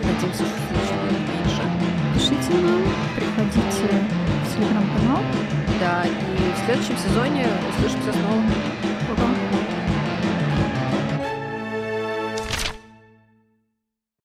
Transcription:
<<
  \new Staff \with { instrumentName = "Distorted electric guitar" } { \clef bass \time 4/4 \key d \minor \tempo 4 = 171 <d, d>8 r4 d,8 <g, g>4 r8 <f, f>8 | <d, d>8 <f, f>4 <d, d>8 <c c'>4 <f, f>8 <a, a>8 | <d, d>8 r4 d,8 <g, g>4 r8 <f, f>8 | <d, d>8 <f, f>4 <d, d>8 d,8 <c c'>8 d,8 d,8 |
<d, d>8 r4 d,8 <g, g>4 r8 <f, f>8 | <d, d>8 <f, f>4 <d, d>8 <c c'>4 <f, f>8 <a, a>8 | <d, d>8 r4 d,8 <g, g>4 r8 <f, f>8 | <d, d>8 <f, f>4 <d, d>8 d,8 <c c'>8 d,8 d,8 | }
  \new DrumStaff \with { instrumentName = "Drums" } \drummode { \time 4/4 <cymc bd sn>8 cymr8 <cymr sn>8 cymr8 <bd cymr sn>8 cymr8 <cymr sn>8 cymr8 | <bd cymr sn>8 cymr8 <cymr sn>8 cymr8 <bd cymr sn>8 cymr8 <cymr sn>8 cymr8 | <cymc bd sn>8 cymr8 <cymr sn>8 cymr8 <bd cymr sn>8 cymr8 <cymr sn>8 cymr8 | <bd cymr sn>8 cymr8 <cymr sn>8 cymr8 <bd cymr sn>8 cymr8 <cymr sn>8 cymr8 |
<cymc bd sn>8 cymr8 <cymr sn>8 cymr8 <bd cymr sn>8 cymr8 <cymr sn>8 cymr8 | <bd cymr sn>8 cymr8 <cymr sn>8 cymr8 <bd cymr sn>8 cymr8 <cymr sn>8 cymr8 | <cymc bd sn>8 cymr8 <cymr sn>8 cymr8 <bd cymr sn>8 cymr8 <cymr sn>8 cymr8 | <bd cymr sn>8 cymr8 <cymr sn>8 cymr8 <bd cymr sn>8 cymr8 <cymr sn>8 cymr8 | }
>>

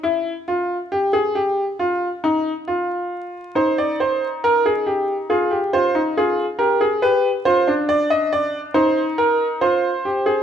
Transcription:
\new Staff \with { instrumentName = "Grand piano" } { \time 4/4 \key c \phrygian \tempo 4 = 69 << { e'8 f'8 g'16 aes'16 g'8 f'8 ees'8 f'4 | c''16 d''16 c''8 bes'16 aes'16 g'8 f'8 c''8 aes'8 bes'8 | b'8 c''8 d''16 ees''16 d''8 c''8 bes'8 c''4 | } \\ { r1 | ees'2 aes'16 g'16 f'16 ees'16 f'8 g'16 aes'16 | g'8 f'16 d'4~ d'16 ees'4 f'8 g'16 aes'16 | } >> }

